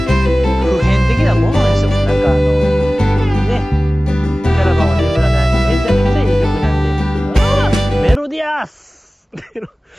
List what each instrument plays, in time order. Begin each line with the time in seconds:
0.07 fingered electric bass C2, steel-string acoustic guitar C3 G3 C4 E4 G4, fiddle C5
0.25 steel-string acoustic guitar C4 E4 G4, fiddle B4
0.44 steel-string acoustic guitar G3 C4 E4 G4, fiddle A4
0.61 steel-string acoustic guitar E4 G4, fiddle B4
0.66 steel-string acoustic guitar C4
0.80 fingered electric bass B1, fiddle C5
1.17 fingered electric bass A1, steel-string acoustic guitar G3 C4 E4 G4
1.34 steel-string acoustic guitar C4 E4 G4
1.52 fingered electric bass G1, steel-string acoustic guitar G2 D3 G3 B3 D4 G4, fiddle D5
1.71 steel-string acoustic guitar G3 B3 D4 G4
1.88 steel-string acoustic guitar G3 B3 D4 G4, fiddle D5
2.07 steel-string acoustic guitar G3 B3 D4 G4, fiddle B4
2.27 fingered electric bass D2
2.61 steel-string acoustic guitar G3 B3 D4 G4
2.80 steel-string acoustic guitar G3 B3 D4 G4
2.98 fingered electric bass G1, steel-string acoustic guitar G2 D3 G3 B3 D4 G4, fiddle A4
3.16 steel-string acoustic guitar G3 B3 D4 G4, fiddle G4
3.34 steel-string acoustic guitar G3 B3 D4 G4
3.53 steel-string acoustic guitar G3 B3 D4 G4
3.72 fingered electric bass D2
4.06 steel-string acoustic guitar G3 B3 D4 G4
4.23 steel-string acoustic guitar G3 B3 D4 G4
4.44 fingered electric bass E1, steel-string acoustic guitar E3 G3 B3 E4 G4, fiddle G4
4.61 steel-string acoustic guitar B3 E4 G4
4.78 steel-string acoustic guitar G3 B3 E4 G4, fiddle E5
4.97 steel-string acoustic guitar B3 E4 G4, fiddle D5
5.15 fingered electric bass B1, fiddle E5
5.52 steel-string acoustic guitar G3 B3 E4 G4
5.70 steel-string acoustic guitar B3 E4 G4
5.88 fingered electric bass G1, steel-string acoustic guitar G2 D3 G3 B3 D4 G4, fiddle B4
6.06 steel-string acoustic guitar G3 B3 D4 G4, fiddle G4
6.25 steel-string acoustic guitar G3 B3 D4 G4, fiddle B4
6.43 steel-string acoustic guitar G3 B3 D4 G4, fiddle A4
6.62 fingered electric bass D2, fiddle G4
6.98 steel-string acoustic guitar G3 B3 D4 G4
7.15 steel-string acoustic guitar G3 B3 D4 G4
7.35 fingered electric bass G1, steel-string acoustic guitar G2 D3 G3 B3 D4 G4, pedal steel guitar G4 B4 D5, fiddle D5, kick, crash
7.53 steel-string acoustic guitar G3 B3 D4 G4
7.69 steel-string acoustic guitar G3 B3 D4 G4, fiddle D5, snare, closed hi-hat
7.90 steel-string acoustic guitar G3 B3 D4 G4, fiddle B4
8.09 fingered electric bass D2, kick, closed hi-hat